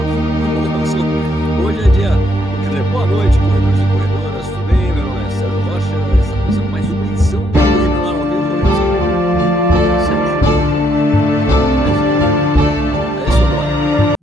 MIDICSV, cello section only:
0, 0, Header, 1, 2, 480
1, 0, Start_track
1, 0, Tempo, 714286
1, 1244, Time_signature, 4, 2, 24, 8
1, 9510, End_track
2, 0, Start_track
2, 0, Title_t, "Cello section"
2, 0, Program_c, 0, 48
2, 0, Note_on_c, 0, 39, 59
2, 1214, Note_off_c, 0, 39, 0
2, 1251, Note_on_c, 0, 43, 54
2, 3140, Note_off_c, 0, 43, 0
2, 3164, Note_on_c, 0, 43, 50
2, 4923, Note_off_c, 0, 43, 0
2, 5075, Note_on_c, 0, 50, 82
2, 5773, Note_off_c, 0, 50, 0
2, 5801, Note_on_c, 0, 55, 72
2, 6038, Note_off_c, 0, 55, 0
2, 6043, Note_on_c, 0, 53, 61
2, 6757, Note_on_c, 0, 51, 58
2, 6764, Note_off_c, 0, 53, 0
2, 6998, Note_on_c, 0, 50, 68
2, 7001, Note_off_c, 0, 51, 0
2, 7708, Note_off_c, 0, 50, 0
2, 7730, Note_on_c, 0, 48, 65
2, 7968, Note_off_c, 0, 48, 0
2, 7977, Note_on_c, 0, 50, 60
2, 8692, Note_off_c, 0, 50, 0
2, 8931, Note_on_c, 0, 50, 72
2, 9510, Note_off_c, 0, 50, 0
2, 9510, End_track
0, 0, End_of_file